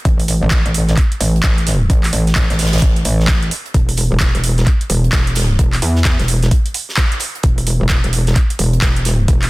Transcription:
0.05 A1, kick, closed hi-hat
0.20 open hi-hat
0.28 closed hi-hat, open hi-hat
0.43 A1
0.50 kick, snare, clap, closed hi-hat
0.66 A1, closed hi-hat
0.74 closed hi-hat, open hi-hat
0.88 snare, closed hi-hat
0.97 kick, clap, closed hi-hat
1.12 closed hi-hat
1.21 A1, closed hi-hat, open hi-hat
1.36 closed hi-hat
1.43 kick, snare, clap, closed hi-hat
1.58 closed hi-hat
1.67 snare, closed hi-hat, open hi-hat
1.90 A1, kick, closed hi-hat
2.04 clap, open hi-hat
2.13 A1, closed hi-hat, open hi-hat
2.27 snare, closed hi-hat
2.35 kick, snare, clap, closed hi-hat
2.50 A1, snare, closed hi-hat
2.59 snare, closed hi-hat, open hi-hat
2.65 snare, closed hi-hat
2.73 snare, closed hi-hat
2.77 snare, closed hi-hat
2.82 kick, closed hi-hat
2.96 closed hi-hat
3.05 A1, closed hi-hat, open hi-hat
3.20 snare
3.28 kick, snare, clap, closed hi-hat
3.43 closed hi-hat
3.51 closed hi-hat, open hi-hat
3.66 closed hi-hat
3.74 E1, kick, closed hi-hat
3.89 open hi-hat
3.97 closed hi-hat, open hi-hat
4.12 E1
4.20 kick, snare, clap, closed hi-hat
4.35 E1, closed hi-hat
4.44 closed hi-hat, open hi-hat
4.58 snare, closed hi-hat
4.66 kick, clap, closed hi-hat
4.81 closed hi-hat
4.90 E1, closed hi-hat, open hi-hat
5.04 closed hi-hat
5.12 kick, snare, clap, closed hi-hat
5.27 closed hi-hat
5.35 snare, closed hi-hat, open hi-hat
5.59 E1, kick, closed hi-hat
5.73 clap, open hi-hat
5.82 E2, closed hi-hat, open hi-hat
5.96 snare
6.05 kick, snare, clap, closed hi-hat
6.19 E1, snare, closed hi-hat
6.28 closed hi-hat, open hi-hat
6.42 snare, closed hi-hat
6.51 kick, closed hi-hat
6.66 closed hi-hat
6.74 closed hi-hat, open hi-hat
6.89 snare
6.97 kick, snare, clap, closed hi-hat
7.12 closed hi-hat
7.20 closed hi-hat, open hi-hat
7.35 closed hi-hat
7.43 E1, kick, closed hi-hat
7.58 open hi-hat
7.67 closed hi-hat, open hi-hat
7.81 E1
7.89 kick, snare, clap, closed hi-hat
8.04 E1, closed hi-hat
8.13 closed hi-hat, open hi-hat
8.27 snare, closed hi-hat
8.35 kick, clap, closed hi-hat
8.50 closed hi-hat
8.59 E1, closed hi-hat, open hi-hat
8.73 closed hi-hat
8.82 kick, snare, clap, closed hi-hat
8.96 closed hi-hat
9.05 snare, closed hi-hat, open hi-hat
9.28 E1, kick, closed hi-hat
9.42 clap, open hi-hat

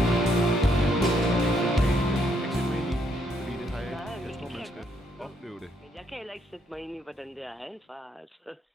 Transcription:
Already playing: A#1 D3 F4 G4 A#4 A5 D6
0.06 A#3 D4 F4
0.25 A#1, open hi-hat
0.43 A#3 D4 F4
0.63 G1 D3 A#3 D4 F4, kick, open hi-hat
0.81 A#3 D4 F4
1.01 A#1 A#2 D3 A#3 D4 F4 C5, snare, open hi-hat
1.18 A#3 D4 F4, snare
1.38 D3 A#3 D4 F4, open hi-hat
1.58 A#3 D4 F4
1.77 C2 C3 F3 G3 C4 F4 C5 G5 C6, kick, open hi-hat
2.15 F3 G3 C4 F4, open hi-hat
2.34 G3 C4 F4
2.53 C2 C3 F3 G3 C4 F4, open hi-hat
2.72 G3 C4 F4
2.91 C2 F3 G3 C4 F4 G4, muted overdriven electric guitar stroke, kick, open hi-hat
3.10 G3 C4 F4
3.30 C2, open hi-hat
3.48 G3 C4 F4
3.68 A#1 F3 G3 C4 F4, kick, open hi-hat
3.88 G3 C4 F4
4.05 F#1 C3 F3 G3 C4 F4 C5, open hi-hat
4.27 G3 C4 F4
4.43 F3 G3 C4 F4, open hi-hat
4.63 G3 C4 F4
4.81 G1 G2 D3 G3 A#3 D4 F4 G4 D5 G5 A#5, kick, open hi-hat
5.21 G3 A#3 D4 F4 G4, open hi-hat
5.38 G3 A#3 D4 G4
5.58 G1 G2 D3 G3 A#3 D4 G4, open hi-hat
5.77 G3 A#3 D4 G4
5.95 G1 G3 A#3 D4 G4, muted overdriven electric guitar stroke, kick, open hi-hat
6.14 G3 A#3 D4 G4
6.35 G1, open hi-hat
6.54 G3 A#3 D4 G4
6.72 F1 G3 A#3 D4 F4 G4, kick, open hi-hat
6.92 G3 A#3 D4 G4
7.10 G1 G2 D3 G3 A#3 D4 G4 C5, open hi-hat
7.30 G3 A#3 D4 G4
7.48 G3 A#3 D4 G4, open hi-hat
7.67 G3 A#3 D4 G4

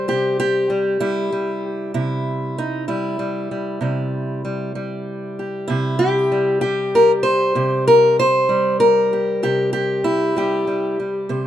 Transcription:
Already playing: G3 C5
0.08 C3 G4
0.40 G4
0.70 G3
1.00 G3 E4
1.32 G3
1.94 C3 E4
2.58 D#4
2.88 G3 E4
3.19 G3
3.51 G3
3.81 C3 G3
4.45 G3
4.75 G3
5.39 G4
5.68 C3 E4
5.99 G4
6.32 G3
6.61 G3 G4
6.95 A#4
7.23 C5
7.55 C3 G4
7.87 A#4
8.19 C5
8.49 G3
8.80 A#4
9.13 G4
9.43 C3 G4
9.73 G4
10.04 E4
10.36 G3 G4
10.67 G3
11.00 G3
11.29 C3 C5

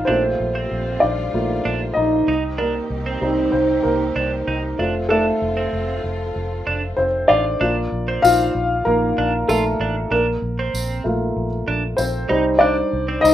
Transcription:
Already playing: D#4 F5
0.05 A#1 A#2 G3 A3 A#3 C4 D4 F4 C5
0.40 A#1
0.55 C4
0.72 A#1
1.00 A#1 D4 D5
1.34 A#1 A3 A#3 F4
1.65 A#1 D4
1.94 A#1 D#4 D#5
2.28 C2 C3 C4 D#4 G4
2.58 A#3 D4 A#4
2.90 C2
3.06 C4
3.21 C2 G3 C4 D#4
3.52 C2 C4 C5
3.83 C2 A#3 A#4
4.16 C2 D4
4.48 C2 D#4
4.78 F1 A3 C4 D4 F4
5.09 A3 D4 A4
5.42 F1
5.57 C4
5.73 F1
6.04 F1
6.36 F1
6.67 F1 D4
6.97 F1 C4 C5
7.28 A1 D4 F4 D5
7.60 A#1 A#3 D4 F4
7.92 A#1
8.08 C4
8.22 A#1 F4 F5, tambourine
8.55 A#1
8.85 A#1 A#3 A#4
9.18 A#1 D4
9.48 A#1 A3 F4 A4, tambourine
9.80 A1 D4
10.11 A#1 A#3 D4 A#4
10.42 A#1
10.59 C4
10.74 A#1, tambourine
11.04 A#1 A3 A#3 F4
11.36 A#1
11.68 A#1 D4
11.97 A#1 C4 C5, tambourine
12.29 C2 G3 C4 D#4
12.59 D4 D5
12.93 C2
13.08 C4
13.21 C2 D#4 D#5, tambourine

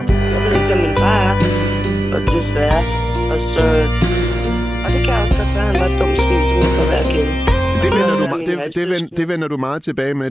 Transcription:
Already playing: G2 D3 B3
0.09 G1 G3 G4 B4 D5 B5, kick, crash
0.53 D4 G4, closed hi-hat
0.96 G1 G3 B4, closed hi-hat
1.40 D4, snare, closed hi-hat
1.84 G3, closed hi-hat
2.27 G#1 D4 B4, kick, closed hi-hat
2.71 A#1 A#3 A#4 F5 D6, kick, closed hi-hat
3.14 F4, closed hi-hat
3.58 A#1 A#3, closed hi-hat
4.01 F4, snare, closed hi-hat
4.44 A#3, closed hi-hat
4.88 A#1 F4, closed hi-hat
5.31 C2 C4 C5 D#5 G5, kick, closed hi-hat
5.74 C4 G4, closed hi-hat
6.17 C2 C4 A#4, closed hi-hat
6.61 C4, snare, closed hi-hat
7.04 C4, closed hi-hat
7.48 F1 C4 C5, kick, closed hi-hat
7.92 G3 C5 D5

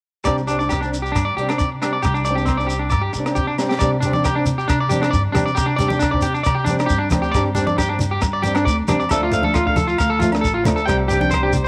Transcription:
0.24 C2 G3 C4 D4 D5, kick, cross-stick, low agogo, shekere
0.38 shekere
0.47 G3 C4 D4, closed hi-hat, shekere
0.59 D4 D5, shekere
0.63 C4
0.69 G4, kick, cross-stick, low agogo, shekere
0.81 D4, shekere
0.85 C4
0.94 closed hi-hat, shekere
1.02 G4, shekere
1.12 G2 D4, kick, cross-stick, low agogo, shekere
1.25 D5
1.37 C3 G3 C4 G4, closed hi-hat
1.41 D4
1.49 C4 D4, cross-stick, low agogo, shekere
1.58 D5, kick, shekere
1.82 G3 C4 D4, cross-stick, closed hi-hat, low agogo, shekere
1.93 D5
2.02 C2 G4, kick, cross-stick, low agogo, shekere
2.14 D4, shekere
2.25 C4 D5, muted nylon-string guitar stroke, closed hi-hat, shekere
2.30 D4
2.35 D4 G4, shekere
2.41 C4
2.45 C4, kick, cross-stick, low agogo, shekere
2.57 D4 D5, shekere
2.63 C4 G4
2.70 closed hi-hat, shekere
2.79 D4
2.90 G2 D5, kick, cross-stick, low agogo, shekere
3.01 G4
3.13 C3 G3, muted clean electric guitar stroke, closed hi-hat, shekere
3.18 C4 D4
3.26 D4, cross-stick, low agogo, shekere
3.31 C4
3.35 G4, kick, shekere
3.47 D4
3.58 G3 C4 D4, snare, low agogo, shekere
3.69 G4, snare
3.79 C3 G3 C4 D5, kick, cross-stick, low agogo, shekere
3.84 D4
4.00 G3 D4, closed hi-hat, low conga, shekere
4.05 C4 D4
4.13 D4 D5, high conga, shekere
4.18 C4
4.24 G4, kick, cross-stick, low agogo, shekere
4.35 C4 D4
4.46 closed hi-hat, low conga, shekere
4.58 G4, shekere
4.68 C3 D4, kick, cross-stick, low agogo, shekere
4.80 D5
4.88 G3 C4 D4 G4, closed hi-hat, high conga, shekere
5.00 C4 D4, cross-stick, shekere
5.04 low agogo
5.11 G2 D5, kick, shekere
5.32 C3 G3 C4 D4, cross-stick, closed hi-hat, high conga, low conga, low agogo, shekere
5.37 D4
5.46 D5, shekere
5.55 C3 G4, kick, cross-stick, low agogo, shekere
5.66 D4
5.76 G3 C4 D5, closed hi-hat, low conga, shekere
5.82 D4
5.88 D4 G4, high conga, shekere
5.95 D4, muted nylon-string guitar stroke
6.00 kick, cross-stick, low agogo, shekere
6.11 C4 D4 D5, kick
6.21 G4, closed hi-hat, low conga, shekere
6.34 D4, shekere
6.43 C3 D5, kick, cross-stick, low agogo, shekere
6.55 G4
6.64 G3 D4, high conga, shekere
6.69 C4 D4, closed hi-hat
6.79 C4 D4, cross-stick, low agogo, shekere
6.86 G2 G4, kick, shekere
6.98 D4
7.10 D2 C4 D4, cross-stick, closed hi-hat, high conga, low conga, low agogo, shekere
7.22 G4, shekere
7.32 G2 G3 D5, kick, cross-stick, low agogo, shekere
7.36 C4 D4
7.55 G3 C4 D4, closed hi-hat, low conga, shekere
7.67 D4 D5, high conga, shekere
7.71 C4
7.78 G4, kick, cross-stick, low agogo, shekere
7.89 C4 D4
7.99 closed hi-hat, low conga, shekere
8.11 G4
8.22 G2, muted clean electric guitar stroke, kick, cross-stick, low agogo, shekere
8.33 D5
8.42 G3 C4 G4, closed hi-hat, high conga, shekere
8.47 D4
8.55 D4, cross-stick, low agogo, shekere
8.60 C4
8.65 D2 D5, kick, shekere
8.87 E2 G3 C4 D4, cross-stick, closed hi-hat, high conga, low conga, low agogo, shekere
8.92 D4
9.00 D5, shekere
9.09 D2 F3 A3 D4 A4, kick, cross-stick, low agogo, shekere
9.23 F4
9.31 F3 A3 D4 F5, closed hi-hat, low conga, shekere
9.41 A3 D4 A4, high conga
9.54 F4, kick, cross-stick, low agogo, shekere
9.66 A3 D4 F5, kick
9.76 A4, closed hi-hat, high conga, low conga, shekere
9.87 F4, shekere
9.98 D2 F5, kick, cross-stick, low agogo, shekere
10.10 A4
10.19 F3 A3 F4, closed hi-hat, high conga, shekere
10.24 muted nylon-string guitar stroke
10.32 A3 D4, cross-stick, low agogo, shekere
10.41 A1 A4, kick, shekere
10.54 F4
10.63 D2 F3 A3 D4, high conga, low conga, low agogo, shekere
10.68 cross-stick, closed hi-hat
10.76 A4, shekere
10.86 C2 G3 C4 G4 C5 D5 G5, muted nylon-string guitar stroke, kick, cross-stick, low agogo, shekere
11.08 G3 C4 D4 G4, closed hi-hat, low conga, shekere
11.20 D4 G5, high conga, shekere
11.24 C4
11.31 C5, kick, cross-stick, low agogo, shekere
11.43 D4 G4
11.47 C4
11.53 closed hi-hat, low conga, shekere

